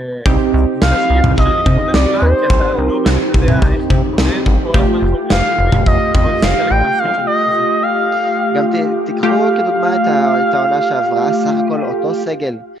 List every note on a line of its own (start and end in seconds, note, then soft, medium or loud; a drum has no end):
0.26 0.38 C2 loud
0.26 4.70 C4 medium
0.26 4.70 D#4 medium
0.26 4.70 G4 medium
0.26 kick loud
0.54 0.66 C2 loud
0.82 0.94 C2 loud
0.82 1.34 F5 loud
0.82 snare loud
1.10 1.22 C2 medium
1.24 1.36 C2 medium
1.24 mid tom medium
1.38 1.50 C2 loud
1.38 1.96 D#5 loud
1.38 kick medium
1.66 1.78 C3 loud
1.66 kick medium
1.66 mid tom medium
1.94 2.06 C2 loud
1.94 2.22 D5 medium
1.94 snare loud
2.22 2.34 D#2 medium
2.22 2.80 C5 medium
2.50 2.62 C2 loud
2.50 kick loud
2.78 2.90 C2 loud
2.78 3.02 A#4 medium
3.06 3.18 C2 loud
3.06 snare loud
3.34 3.46 C2 loud
3.34 kick medium
3.48 3.60 C2 medium
3.48 mid tom medium
3.62 3.74 C2 loud
3.62 kick medium
3.90 4.02 C3 loud
3.90 kick medium
3.90 mid tom medium
4.18 4.30 C2 loud
4.18 snare loud
4.46 4.58 G1 medium
4.46 kick medium
4.74 4.86 F1 loud
4.74 9.19 A3 medium
4.74 9.19 F4 medium
4.74 9.19 G4 medium
4.74 kick loud
5.02 5.14 F1 loud
5.30 5.42 F1 loud
5.30 5.83 F5 medium
5.30 snare loud
5.58 5.70 F1 loud
5.72 5.84 F1 loud
5.72 mid tom medium
5.86 5.98 F1 loud
5.86 6.13 D#5 medium
5.86 kick medium
6.15 6.26 F2 loud
6.15 6.44 D#5 medium
6.15 kick medium
6.15 mid tom medium
6.42 6.54 F1 loud
6.42 6.72 F5 loud
6.42 snare loud
6.71 6.82 A1 loud
6.71 7.00 G5 loud
6.99 7.26 F5 loud
7.27 7.84 D#5 loud
7.83 8.95 F5 loud
9.23 12.23 A3 medium
9.23 12.23 F4 medium
9.23 12.23 G4 medium
9.23 12.23 F5 medium